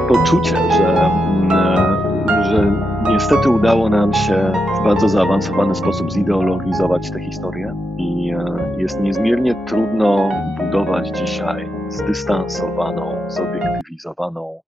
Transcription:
0.00 0.20 B0 medium
0.00 0.20 B1 medium
0.00 0.19 A3 medium
0.00 0.20 B3 soft
0.00 0.20 F#4 medium
0.00 0.15 B4 medium
0.00 0.14 C#5 medium
0.00 0.20 D#5 medium
0.00 0.14 B5 loud
0.00 0.15 C#6 loud
0.00 0.19 D#6 loud
0.14 0.43 E1 medium
0.14 0.43 E2 medium
0.14 0.54 B4 medium
0.14 0.56 B5 loud
0.44 0.69 G#3 medium
0.44 0.69 B3 medium
0.44 0.69 E4 medium
0.55 0.70 A4 medium
0.55 0.70 A5 loud
0.70 0.96 G#3 medium
0.70 0.96 B3 medium
0.70 0.96 E4 medium
0.70 0.96 G#4 medium
0.70 0.95 G#5 loud
0.96 1.24 E1 medium
0.96 1.24 E2 medium
0.96 1.48 G#4 medium
0.96 1.51 G#5 loud
1.25 1.49 G#3 soft
1.25 1.50 B3 soft
1.25 1.50 E4 medium
1.50 1.76 G#3 medium
1.50 1.76 B3 medium
1.50 1.76 E4 medium
1.50 1.76 E5 medium
1.50 1.78 E6 loud
1.76 2.04 C1 medium
1.76 2.02 C2 medium
1.76 2.26 D#5 medium
1.76 2.29 D#6 loud
2.04 2.27 G#3 medium
2.04 2.28 D#4 medium
2.28 2.54 G#3 medium
2.28 2.54 D#4 medium
2.28 3.03 F5 medium
2.28 3.07 F6 loud
2.55 2.81 C1 medium
2.55 2.81 C2 medium
2.81 3.05 G#3 soft
2.81 3.05 D#4 medium
3.05 3.32 G#3 soft
3.05 3.32 D#4 medium
3.05 3.32 D#5 medium
3.05 3.33 D#6 loud
3.33 3.60 C#1 medium
3.33 3.60 C#2 medium
3.33 4.11 C#5 medium
3.33 4.14 C#6 loud
3.60 3.85 F3 soft
3.60 3.86 G#3 soft
3.60 3.86 F4 soft
3.89 4.13 F3 soft
3.89 4.13 G#3 soft
3.89 4.13 F4 medium
4.13 4.41 C#1 medium
4.13 4.41 C#2 medium
4.13 4.53 G#4 medium
4.13 4.54 G#5 medium
4.42 4.66 F3 soft
4.42 4.67 G#3 soft
4.42 4.67 F4 soft
4.54 4.68 A#4 medium
4.54 4.68 A#5 medium
4.67 4.94 F3 soft
4.67 4.94 G#3 soft
4.67 4.95 F4 soft
4.67 4.94 C5 medium
4.67 4.96 C6 medium
4.92 5.21 C2 medium
4.96 5.24 C1 medium
4.96 5.23 A4 medium
4.96 5.24 A5 medium
5.23 5.51 F3 soft
5.23 5.51 C4 soft
5.23 5.51 D#4 soft
5.23 5.51 A#4 medium
5.23 5.53 A#5 medium
5.53 5.81 F3 soft
5.53 5.81 C4 soft
5.53 5.81 D#4 soft
5.53 5.81 C5 medium
5.53 5.82 C6 medium
5.83 6.12 A#0 soft
5.83 6.12 A#1 soft
5.83 6.39 C#5 medium
5.83 6.42 C#6 medium
6.14 6.40 F3 soft
6.14 6.40 C#4 soft
6.40 6.70 F3 soft
6.40 6.70 C#4 soft
6.40 6.71 F4 soft
6.40 6.72 F5 medium
6.72 7.04 G#1 soft
6.72 7.04 G#2 soft
6.72 7.63 G#4 soft
6.72 7.67 G#5 medium
7.03 7.32 G#3 soft
7.03 7.33 C4 soft
7.03 7.33 D#4 soft
7.36 7.64 G#3 soft
7.36 7.64 C4 soft
7.36 7.65 D#4 soft
7.66 7.98 G#1 soft
7.66 7.98 G#2 soft
7.99 8.28 G#3 soft
7.99 8.28 C4 soft
7.99 8.28 D#4 soft
8.30 8.58 G#3 soft
8.30 8.59 C4 soft
8.30 8.59 D#4 soft
8.58 8.89 C#2 soft
8.58 8.89 C#5 medium
8.88 9.16 G#3 soft
8.88 9.17 C#4 soft
8.88 9.17 F4 soft
8.88 9.19 C5 medium
9.15 9.44 G#3 soft
9.15 9.45 C#4 soft
9.15 9.45 F4 soft
9.15 9.75 C#5 medium
9.46 9.73 G#3 soft
9.46 9.73 C#4 soft
9.46 9.73 F4 soft
9.73 10.02 G#3 soft
9.73 10.02 C#4 soft
9.73 10.02 F4 soft
9.73 10.04 D#5 medium
10.03 10.31 G#3 soft
10.03 10.31 C#4 soft
10.03 10.31 F4 soft
10.03 10.19 F5 medium
10.17 10.33 G#5 medium
10.30 10.60 D#2 soft
10.30 10.60 F#5 medium
10.59 10.86 F#3 soft
10.59 10.86 G#3 soft
10.59 10.86 D#4 soft
10.59 10.88 D#5 medium
10.87 11.14 F#3 soft
10.87 11.14 G#3 soft
10.87 11.14 D#4 soft
10.87 11.15 C#5 medium
11.14 11.41 F#3 soft
11.14 11.42 G#3 soft
11.14 11.42 D#4 soft
11.14 11.99 C5 medium
11.44 11.70 F#3 soft
11.44 11.70 G#3 soft
11.44 11.70 D#4 soft
11.73 11.98 F#3 soft
11.73 11.98 G#3 soft
11.73 11.99 D#4 soft
11.97 12.25 C#2 soft
11.97 12.27 A#4 medium
12.26 12.53 F3 soft
12.26 12.54 G#3 soft
12.26 12.54 F4 soft
12.26 12.55 G#4 medium
12.55 12.81 F3 soft
12.55 12.82 G#3 soft
12.55 12.82 F4 soft
12.55 13.11 C5 medium
12.85 13.10 F3 soft
12.85 13.10 G#3 soft
12.85 13.10 F4 soft
13.10 13.36 F3 soft
13.10 13.36 G#3 soft
13.10 13.36 F4 soft
13.10 13.37 C#5 medium
13.36 13.61 F3 soft
13.36 13.62 G#3 soft
13.36 13.62 F4 soft
13.36 13.63 D#5 medium
13.61 13.81 A#1 medium
13.61 13.81 F5 medium

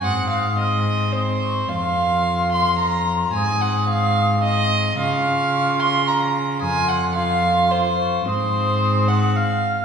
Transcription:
0.03 1.69 G#2 medium
0.03 0.57 C4 medium
0.03 0.29 F#5 medium
0.03 0.57 D#6 medium
0.29 0.57 F5 medium
0.58 1.12 C4 medium
0.58 1.13 D#5 medium
0.58 0.65 F6 medium
0.64 1.13 D#6 medium
1.12 1.71 C4 medium
1.12 1.70 C5 medium
1.12 1.21 D#6 medium
1.43 1.70 C#6 medium
1.68 3.31 F2 medium
1.68 3.33 F4 medium
1.68 2.51 F5 medium
1.68 3.32 C6 medium
2.52 2.78 C6 medium
2.79 3.33 A#5 medium
3.34 4.95 G#2 medium
3.34 4.41 C4 medium
3.34 3.63 G#5 medium
3.34 4.42 D#6 medium
3.61 3.89 F#5 medium
3.90 4.43 F5 loud
4.43 4.99 C4 medium
4.43 4.97 D#5 medium
4.43 4.79 D#6 medium
4.97 6.63 C#3 medium
4.97 6.61 F4 medium
4.97 5.82 F5 loud
4.97 5.03 D#6 medium
5.02 6.34 C#6 medium
5.80 6.09 C6 loud
6.07 6.62 A#5 medium
6.59 8.26 F2 medium
6.59 7.15 F4 medium
6.59 6.90 G#5 loud
6.59 6.65 D#6 medium
6.64 7.14 C6 medium
6.89 7.15 F#5 medium
7.15 7.69 F4 medium
7.15 7.73 F5 medium
7.15 7.69 C6 medium
7.70 8.27 F4 medium
7.70 8.26 C5 medium
7.70 7.97 C6 medium
7.99 8.25 C#6 medium
8.25 9.85 G#2 medium
8.25 9.85 C4 medium
8.25 9.10 C5 medium
8.25 9.37 D#6 medium
9.08 9.37 F#5 medium
9.35 9.85 F5 medium
9.35 9.85 F6 medium

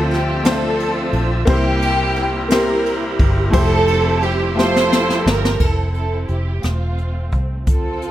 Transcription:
0.00 1.10 D2 loud
0.00 0.41 D3 medium
0.00 1.44 F3 medium
0.00 0.24 A3 medium
0.00 0.42 C4 medium
0.00 1.44 C4 medium
0.00 0.24 D4 medium
0.00 1.44 D4 medium
0.00 0.26 F4 medium
0.00 0.42 F4 medium
0.00 1.47 A4 medium
0.00 0.26 C5 loud
0.00 0.25 E5 medium
0.00 1.44 E5 medium
0.11 0.47 G4 medium
0.11 snare soft
0.11 ride soft
0.43 1.27 A3 medium
0.43 1.45 C4 medium
0.43 1.28 D4 medium
0.43 1.28 F4 medium
0.43 1.29 C5 medium
0.43 1.28 E5 medium
0.43 snare loud
0.43 ride medium
0.47 1.45 F4 medium
0.47 1.23 A4 medium
0.80 ride soft
1.13 1.45 A#1 medium
1.13 ride soft
1.45 3.16 C2 medium
1.45 2.47 C3 medium
1.45 3.50 G3 medium
1.45 2.30 A#3 medium
1.45 3.50 A#3 medium
1.45 3.49 C4 medium
1.45 2.30 C4 medium
1.45 2.31 E4 medium
1.45 3.50 E4 medium
1.45 2.31 G4 medium
1.45 3.50 A#4 medium
1.45 kick loud
1.45 ride medium
1.49 2.48 A#3 medium
1.49 2.48 E4 medium
1.49 2.49 G4 loud
1.49 2.32 C5 loud
1.82 ride medium
2.16 ride soft
2.48 3.33 A#3 medium
2.48 3.33 C4 medium
2.48 3.34 E4 medium
2.48 3.34 G4 medium
2.48 3.51 G4 medium
2.48 3.35 C5 medium
2.48 snare loud
2.48 ride medium
2.53 3.51 E4 medium
2.53 3.21 A#4 medium
2.86 ride soft
3.19 3.51 G1 medium
3.19 kick medium
3.19 ride soft
3.50 5.22 F1 loud
3.50 4.36 F3 medium
3.50 4.35 A3 medium
3.50 5.57 C4 medium
3.50 4.36 E4 medium
3.50 4.37 G4 medium
3.50 4.37 C5 loud
3.50 5.57 E5 medium
3.50 kick loud
3.50 ride medium
3.54 5.57 F3 medium
3.54 3.61 G#3 soft
3.54 4.54 C4 medium
3.54 4.54 E4 medium
3.54 5.57 G4 medium
3.54 4.20 A4 loud
3.61 5.60 G3 medium
3.88 ride medium
4.22 4.57 G4 loud
4.22 ride soft
4.55 5.40 F3 medium
4.55 5.39 A3 medium
4.55 5.57 C4 medium
4.55 5.40 G4 medium
4.55 5.41 C5 medium
4.55 5.40 E5 medium
4.59 5.58 E4 medium
4.59 5.36 F4 medium
4.59 5.57 A4 medium
4.59 5.23 C5 loud
4.59 snare medium
4.76 snare medium
4.93 snare medium
5.10 snare medium
5.26 5.58 G1 medium
5.26 5.61 A#4 medium
5.26 snare loud
5.45 snare medium
5.60 6.25 F1 medium
5.60 6.61 C4 medium
5.60 6.61 E4 medium
5.60 5.94 A4 medium
5.60 kick medium
5.60 crash medium
5.94 6.27 A4 medium
5.94 closed hi-hat soft
6.28 6.61 F1 medium
6.28 6.62 G4 medium
6.28 closed hi-hat soft
6.63 7.32 E1 medium
6.63 7.63 A3 soft
6.63 7.64 C4 soft
6.63 7.33 F4 medium
6.63 cross-stick medium
6.63 closed hi-hat medium
6.98 closed hi-hat soft
7.32 7.67 C2 medium
7.32 kick medium
7.32 closed hi-hat soft
7.67 8.11 D2 medium
7.67 8.11 C4 medium
7.67 8.11 F4 medium
7.67 8.11 A4 medium
7.67 kick medium
7.67 closed hi-hat medium
8.02 closed hi-hat soft

